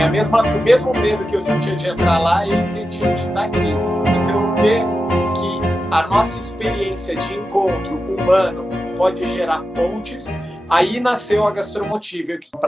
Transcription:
0.00 1.96 A2 medium
0.00 0.23 D3 medium
0.00 1.96 F3 medium
0.00 1.95 A3 medium
0.00 1.95 D4 medium
0.00 2.47 D5 medium
0.43 0.51 D2 medium
0.43 0.74 D3 medium
0.43 0.53 D3 medium
0.43 0.53 A3 medium
0.43 0.51 F4 medium
0.43 0.51 D5 medium
0.94 1.03 D2 medium
0.94 1.04 D3 medium
0.94 1.03 A3 medium
0.94 1.26 D4 medium
0.94 1.03 F4 medium
0.94 1.02 D5 medium
1.46 1.54 D2 medium
1.46 1.78 D3 medium
1.46 1.56 D3 medium
1.46 1.55 A3 medium
1.46 1.57 F4 medium
1.46 1.54 D5 medium
1.98 2.06 F1 medium
1.98 2.30 F2 medium
1.98 2.08 F2 medium
1.98 5.96 C3 medium
1.98 5.96 F3 medium
1.98 5.94 G#3 medium
1.98 2.08 G#3 medium
1.98 5.94 C4 medium
1.98 2.07 F4 medium
1.98 2.06 C5 medium
2.49 2.57 F1 medium
2.49 2.59 F2 medium
2.49 2.82 F2 medium
2.49 2.58 G#3 medium
2.49 2.58 F4 medium
2.49 2.57 C5 medium
3.01 3.09 F1 medium
3.01 3.11 F2 medium
3.01 3.34 F3 medium
3.01 3.10 G#3 medium
3.01 3.11 F4 medium
3.01 3.10 C5 medium
3.53 3.61 F1 medium
3.53 3.63 F2 medium
3.53 3.85 F3 medium
3.53 3.61 G#3 medium
3.53 3.62 F4 medium
3.53 3.62 C5 medium
4.05 4.13 F1 medium
4.05 4.37 F2 medium
4.05 4.14 F2 medium
4.05 4.13 G#3 medium
4.05 4.13 F4 medium
4.05 4.15 C5 medium
4.57 4.65 F1 medium
4.57 4.66 F2 medium
4.57 4.89 F2 medium
4.57 4.65 G#3 medium
4.57 4.65 F4 medium
4.57 4.65 C5 medium
5.09 5.17 F1 medium
5.09 5.18 F2 medium
5.09 5.41 F3 medium
5.09 5.17 G#3 medium
5.09 5.18 F4 medium
5.09 5.18 C5 medium
5.09 8.16 C6 medium
5.59 5.68 F1 medium
5.59 5.69 F2 medium
5.59 5.93 F2 medium
5.59 5.67 G#3 medium
5.59 5.70 F4 medium
5.59 5.70 C5 medium
6.11 6.20 A#1 medium
6.11 6.43 A#2 medium
6.11 6.21 A#2 medium
6.11 10.23 A#2 medium
6.11 10.23 F3 medium
6.11 10.22 A#3 medium
6.11 6.20 A#3 medium
6.11 10.22 C#4 medium
6.11 6.21 F4 medium
6.11 6.21 C#5 medium
6.63 6.72 A#1 medium
6.63 6.72 A#2 medium
6.63 6.96 A#2 soft
6.63 6.71 A#3 soft
6.63 6.73 F4 soft
6.63 6.73 C#5 soft
7.16 7.24 A#1 medium
7.16 7.24 A#2 medium
7.16 7.24 A#3 medium
7.16 7.47 A#3 soft
7.16 7.25 F4 medium
7.16 7.25 C#5 soft
7.67 7.76 A#1 medium
7.67 7.75 A#2 medium
7.67 7.75 A#3 soft
7.67 7.99 A#3 soft
7.67 7.76 F4 soft
7.67 7.77 C#5 soft
8.19 8.27 A#1 medium
8.19 8.27 A#2 soft
8.19 8.51 A#2 medium
8.19 8.27 A#3 soft
8.19 8.27 F4 soft
8.19 8.28 C#5 soft
8.71 8.79 A#1 soft
8.71 8.79 A#2 soft
8.71 9.03 A#2 soft
8.71 8.79 A#3 soft
8.71 8.80 F4 soft
8.71 8.80 C#5 soft
9.22 9.30 A#1 soft
9.22 9.31 A#2 soft
9.22 9.31 A#3 soft
9.22 9.54 A#3 soft
9.22 9.31 F4 soft
9.22 9.30 C#5 soft
9.74 9.82 A#1 soft
9.74 9.83 A#2 soft
9.74 10.06 A#2 soft
9.74 9.83 A#3 soft
9.74 9.83 F4 soft
9.74 9.83 C#5 soft
10.26 10.34 D#2 soft
10.26 11.92 A#2 soft
10.26 10.35 D#3 soft
10.26 10.58 D#3 soft
10.26 11.92 G3 soft
10.26 10.34 A#3 soft
10.26 11.92 A#3 soft
10.26 11.92 D#4 soft
10.26 10.34 G4 soft
10.26 10.36 D#5 soft
10.78 10.87 D#2 soft
10.78 11.09 D#3 soft
10.78 10.86 D#3 soft
10.78 10.87 A#3 soft
10.78 10.87 G4 soft
10.78 11.92 A#4 soft
10.78 10.87 D#5 soft
11.30 11.38 D#2 soft
11.30 11.38 D#3 soft
11.30 11.38 A#3 soft
11.30 11.61 D#4 soft
11.30 11.39 G4 soft
11.30 11.38 D#5 soft
11.82 11.90 D#2 soft
11.82 11.90 D#3 soft
11.82 11.90 A#3 soft
11.82 11.92 D#4 soft
11.82 11.91 G4 soft
11.82 11.91 D#5 soft

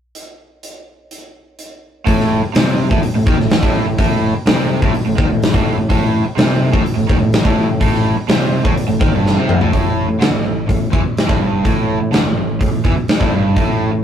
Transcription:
0.15 closed hi-hat medium
0.63 closed hi-hat medium
1.11 closed hi-hat medium
1.59 closed hi-hat medium
2.06 2.40 A1 medium
2.06 2.42 A2 loud
2.06 kick medium
2.06 open hi-hat medium
2.20 snare soft
2.44 muted picked electric bass stroke soft
2.44 muted overdriven electric guitar stroke medium
2.55 2.89 C2 medium
2.55 2.91 C3 loud
2.55 snare loud
2.55 open hi-hat medium
2.91 3.02 A1 medium
2.91 3.03 A2 loud
2.91 kick loud
3.03 muted overdriven electric guitar stroke medium
3.03 open hi-hat medium
3.16 3.26 A1 medium
3.16 3.28 A2 medium
3.26 3.38 D#2 medium
3.26 3.39 D#3 loud
3.26 kick loud
3.38 3.61 A1 medium
3.38 3.59 A2 medium
3.38 snare soft
3.50 snare loud
3.50 open hi-hat medium
3.62 3.85 A1 loud
3.62 3.87 A2 loud
3.62 kick loud
3.86 3.97 A1 medium
3.86 3.97 A2 medium
3.98 4.32 A1 medium
3.98 4.34 A2 loud
3.98 kick loud
3.98 open hi-hat medium
4.34 muted picked electric bass stroke soft
4.34 muted overdriven electric guitar stroke medium
4.46 4.79 C2 medium
4.46 4.82 C3 loud
4.46 snare loud
4.46 open hi-hat medium
4.82 4.93 A1 medium
4.82 4.94 A2 loud
4.82 kick loud
4.94 muted picked electric bass stroke soft
4.94 muted overdriven electric guitar stroke medium
4.94 open hi-hat medium
5.06 5.17 A1 medium
5.06 5.19 A2 medium
5.18 5.29 D#2 loud
5.18 5.30 D#3 loud
5.18 kick loud
5.30 5.53 A1 medium
5.30 5.49 A2 medium
5.42 snare loud
5.42 open hi-hat medium
5.54 5.76 A1 medium
5.54 5.76 A2 medium
5.54 kick loud
5.78 5.89 A1 medium
5.78 5.88 A2 medium
5.89 6.23 A1 loud
5.89 6.25 A2 loud
5.89 kick medium
5.89 open hi-hat medium
6.27 muted overdriven electric guitar stroke medium
6.37 6.71 C2 medium
6.37 6.73 C3 loud
6.37 snare loud
6.37 open hi-hat medium
6.73 6.85 A1 medium
6.73 6.85 A2 loud
6.73 kick loud
6.86 muted picked electric bass stroke soft
6.86 muted overdriven electric guitar stroke medium
6.86 open hi-hat medium
6.98 7.09 A1 medium
6.98 7.09 A2 medium
7.09 7.21 D#2 medium
7.09 7.20 D#3 medium
7.09 kick loud
7.20 7.44 A1 medium
7.20 7.40 A2 medium
7.33 snare loud
7.33 open hi-hat medium
7.45 7.67 A1 medium
7.45 7.68 A2 loud
7.45 kick loud
7.69 7.80 A1 medium
7.69 7.80 A2 medium
7.80 8.14 A1 loud
7.80 8.16 A2 loud
7.80 kick medium
7.80 open hi-hat medium
7.94 snare soft
8.17 muted overdriven electric guitar stroke medium
8.17 muted picked electric bass stroke soft
8.28 8.62 C2 medium
8.28 8.65 C3 loud
8.28 snare loud
8.28 open hi-hat medium
8.65 8.76 A1 medium
8.65 8.76 A2 loud
8.65 kick loud
8.77 muted overdriven electric guitar stroke medium
8.77 muted picked electric bass stroke soft
8.77 open hi-hat medium
8.88 9.00 A1 medium
8.88 9.00 A2 medium
9.00 9.12 D#2 medium
9.00 9.12 D#3 loud
9.00 kick loud
9.12 9.35 G1 medium
9.12 9.36 G2 loud
9.26 snare medium
9.36 9.59 C2 medium
9.36 9.60 C3 medium
9.49 mid tom medium
9.61 9.72 A1 medium
9.61 9.71 A2 loud
9.61 floor tom medium
9.72 10.06 A1 medium
9.72 10.07 A2 loud
9.72 kick medium
9.72 open hi-hat soft
10.08 10.20 A1 medium
10.08 10.19 A2 medium
10.19 10.31 D2 medium
10.19 10.31 D3 loud
10.19 snare loud
10.19 open hi-hat medium
10.31 10.43 A1 medium
10.31 10.42 A2 medium
10.43 10.67 A1 medium
10.43 10.63 A2 medium
10.67 10.91 A1 medium
10.67 10.87 A2 medium
10.67 kick medium
10.67 open hi-hat medium
10.91 11.03 E2 medium
10.91 11.03 E3 loud
10.91 kick loud
11.04 muted picked electric bass stroke soft
11.04 muted overdriven electric guitar stroke medium
11.17 snare medium
11.17 open hi-hat medium
11.27 11.39 A1 medium
11.27 11.39 A2 loud
11.27 kick loud
11.39 11.62 G1 medium
11.39 11.63 G2 loud
11.64 11.98 A1 medium
11.64 12.00 A2 loud
11.64 kick medium
11.64 open hi-hat soft
12.00 12.10 A1 medium
12.00 12.13 A2 medium
12.11 12.23 D2 medium
12.11 12.24 D3 loud
12.11 snare loud
12.11 open hi-hat medium
12.24 12.34 A1 medium
12.24 12.37 A2 medium
12.35 12.58 A1 medium
12.35 12.56 A2 medium
12.61 12.83 A1 medium
12.61 12.80 A2 medium
12.61 kick medium
12.61 open hi-hat medium
12.84 12.95 E2 medium
12.84 12.96 E3 medium
12.84 kick loud
12.96 muted picked electric bass stroke soft
12.96 muted overdriven electric guitar stroke medium
13.08 snare loud
13.08 open hi-hat medium
13.21 13.31 A1 medium
13.21 13.32 A2 medium
13.21 kick medium
13.32 13.54 G1 medium
13.32 13.56 G2 loud
13.56 13.90 A1 medium
13.56 13.91 A2 loud
13.56 kick medium
13.56 open hi-hat soft
13.92 14.03 A1 medium
13.92 14.03 A2 medium

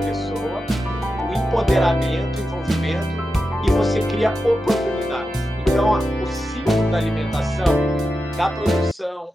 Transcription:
0.00 0.64 G1 medium
0.00 0.65 G2 medium
0.00 1.65 F3 soft
0.00 3.50 G3 medium
0.00 1.66 A3 soft
0.00 1.67 A3 soft
0.00 1.67 B3 soft
0.00 3.50 D4 medium
0.00 1.66 F4 medium
0.00 0.57 G4 medium
0.00 5.62 G4 medium
0.00 0.57 A4 medium
0.00 0.58 B4 medium
0.00 0.58 D5 medium
0.00 0.62 F5 medium
0.00 closed hi-hat medium
0.36 closed hi-hat medium
0.68 1.31 B1 medium
0.68 snare medium
0.68 closed hi-hat medium
0.85 1.01 B5 soft
0.85 1.01 D6 medium
1.02 1.18 G5 soft
1.02 1.18 B5 medium
1.02 closed hi-hat soft
1.18 1.34 F5 soft
1.18 1.34 A5 medium
1.35 1.66 B1 medium
1.35 1.51 E5 soft
1.35 1.51 G5 medium
1.35 closed hi-hat medium
1.51 1.68 D5 soft
1.51 1.83 F5 medium
1.67 2.64 C2 medium
1.67 2.64 C3 soft
1.67 3.66 E3 soft
1.67 3.66 G3 soft
1.67 6.63 C4 soft
1.67 2.56 E4 medium
1.67 3.50 E4 medium
1.67 2.56 G4 medium
1.67 2.57 B4 medium
1.67 2.57 C5 medium
1.67 1.75 D5 medium
1.67 kick medium
1.67 closed hi-hat medium
1.76 2.61 E5 medium
2.02 closed hi-hat soft
2.36 closed hi-hat medium
2.68 3.36 E2 medium
2.68 snare medium
2.68 closed hi-hat medium
3.02 closed hi-hat soft
3.18 3.34 C6 soft
3.18 3.34 E6 soft
3.34 3.65 F1 medium
3.34 3.51 B5 soft
3.34 3.50 D6 medium
3.34 kick medium
3.34 closed hi-hat medium
3.52 3.83 A5 soft
3.52 3.83 C6 medium
3.67 4.68 G1 medium
3.67 4.63 G2 medium
3.67 5.65 F3 medium
3.67 5.65 G3 medium
3.67 5.65 A3 soft
3.67 4.56 F4 medium
3.67 5.65 F4 medium
3.67 4.56 G4 medium
3.67 4.56 A4 medium
3.67 3.75 B4 soft
3.67 4.57 D5 medium
3.67 kick medium
3.67 closed hi-hat medium
3.75 4.60 C5 medium
4.01 closed hi-hat medium
4.36 closed hi-hat soft
4.66 5.30 B1 medium
4.66 5.55 F4 medium
4.66 5.56 G4 medium
4.66 5.56 A4 medium
4.66 5.57 C5 medium
4.66 5.57 E5 medium
4.66 snare medium
4.66 closed hi-hat medium
5.01 closed hi-hat soft
5.34 5.65 B1 medium
5.34 closed hi-hat medium
5.65 6.63 C2 medium
5.65 6.62 C3 medium
5.65 6.65 D3 medium
5.65 6.66 E3 medium
5.65 6.66 C4 medium
5.65 6.65 D4 soft
5.65 6.66 D4 medium
5.65 6.55 E4 medium
5.65 6.65 E4 medium
5.65 6.55 G4 medium
5.65 6.55 B4 medium
5.65 6.56 C5 medium
5.65 6.56 D5 medium
5.65 kick medium
5.65 closed hi-hat medium
6.00 closed hi-hat soft
6.35 closed hi-hat medium
6.65 7.29 A1 medium
6.65 7.62 A2 medium
6.65 7.65 E3 soft
6.65 7.65 G3 medium
6.65 7.65 A3 soft
6.65 7.65 A3 medium
6.65 7.65 C#4 medium
6.65 7.66 C#4 medium
6.65 7.54 E4 medium
6.65 7.55 G4 medium
6.65 7.65 G4 medium
6.65 7.55 A4 medium
6.65 7.55 C#5 medium
6.65 8.91 E5 medium
6.65 7.56 E5 medium
6.65 snare medium
6.65 closed hi-hat medium
7.00 closed hi-hat soft
7.33 7.63 C#2 medium
7.33 closed hi-hat medium
7.65 8.62 D2 medium
7.65 8.91 D3 medium
7.65 8.62 D3 medium
7.65 8.91 F3 medium
7.65 8.91 C4 soft
7.65 8.91 C4 medium
7.65 8.91 D4 medium
7.65 8.54 E4 medium
7.65 8.54 F4 medium
7.65 8.55 A4 medium
7.65 8.55 C5 medium
7.65 8.55 D5 medium
7.65 8.91 E5 medium
7.65 kick medium
7.65 closed hi-hat medium
7.99 closed hi-hat soft
8.33 closed hi-hat medium
8.65 8.91 F2 medium
8.65 8.91 E4 medium
8.65 8.91 F4 medium
8.65 8.91 A4 medium
8.65 8.91 C5 medium
8.65 8.91 D5 medium
8.65 snare medium
8.65 closed hi-hat medium

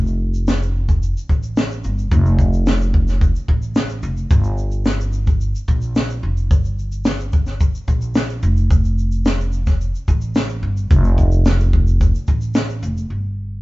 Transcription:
0.00 1.12 F1 loud
0.07 shaker soft
0.34 shaker medium
0.47 snare loud
0.47 shaker medium
0.63 shaker medium
0.89 kick medium
0.89 shaker soft
1.03 shaker medium
1.17 shaker medium
1.29 1.80 A1 medium
1.29 kick medium
1.29 shaker soft
1.43 shaker soft
1.56 snare loud
1.56 shaker medium
1.71 shaker soft
1.84 2.10 G1 medium
1.84 shaker medium
1.98 shaker soft
2.11 3.31 F1 loud
2.11 kick loud
2.11 shaker medium
2.26 shaker soft
2.39 kick medium
2.39 shaker soft
2.53 shaker medium
2.66 snare loud
2.66 shaker medium
2.81 shaker medium
2.94 kick medium
3.08 snare soft
3.08 shaker soft
3.21 kick loud
3.21 shaker medium
3.36 shaker medium
3.48 4.00 A1 medium
3.48 kick medium
3.62 shaker soft
3.75 snare loud
3.75 shaker medium
3.90 shaker soft
4.03 4.29 F1 medium
4.03 shaker medium
4.17 shaker soft
4.30 5.51 G1 loud
4.30 kick loud
4.30 shaker medium
4.44 shaker soft
4.58 shaker soft
4.71 shaker medium
4.85 snare loud
4.85 shaker medium
5.00 shaker medium
5.13 shaker medium
5.27 kick medium
5.27 shaker soft
5.41 shaker medium
5.55 shaker medium
5.68 6.19 A#1 medium
5.68 kick medium
5.68 shaker soft
5.82 shaker soft
5.95 snare medium
5.95 shaker medium
6.10 shaker medium
6.23 6.51 F1 medium
6.37 shaker soft
6.51 7.70 G1 loud
6.51 kick loud
6.51 shaker medium
6.65 shaker soft
6.79 shaker soft
6.92 shaker medium
7.05 snare loud
7.05 shaker medium
7.20 shaker medium
7.32 kick medium
7.32 shaker medium
7.46 snare soft
7.46 shaker soft
7.60 kick loud
7.60 shaker medium
7.75 shaker medium
7.88 8.39 A#1 medium
7.88 kick medium
7.88 shaker soft
8.01 shaker soft
8.15 snare loud
8.15 shaker medium
8.30 shaker medium
8.43 9.90 F1 loud
8.43 shaker medium
8.57 shaker soft
8.71 kick loud
8.71 shaker medium
8.85 shaker soft
8.98 shaker soft
9.12 shaker medium
9.25 snare loud
9.25 shaker medium
9.40 shaker medium
9.52 shaker medium
9.66 kick medium
9.66 snare soft
9.66 shaker soft
9.81 shaker medium
9.95 shaker medium
10.08 10.59 A1 medium
10.08 kick medium
10.08 shaker soft
10.21 shaker soft
10.35 snare loud
10.35 shaker medium
10.49 shaker medium
10.63 10.88 G1 medium
10.77 shaker soft
10.91 12.11 F1 loud
10.91 kick loud
10.91 shaker medium
11.04 shaker soft
11.18 kick medium
11.18 shaker soft
11.32 shaker medium
11.45 snare loud
11.45 shaker medium
11.60 shaker medium
11.73 kick medium
11.87 shaker soft
12.01 kick loud
12.01 shaker medium
12.15 shaker medium
12.27 12.79 A1 medium
12.27 kick medium
12.27 shaker soft
12.41 shaker soft
12.54 snare loud
12.54 shaker medium
12.69 shaker medium
12.83 13.08 F1 medium
12.83 shaker medium
12.97 shaker soft
13.10 13.62 G1 medium

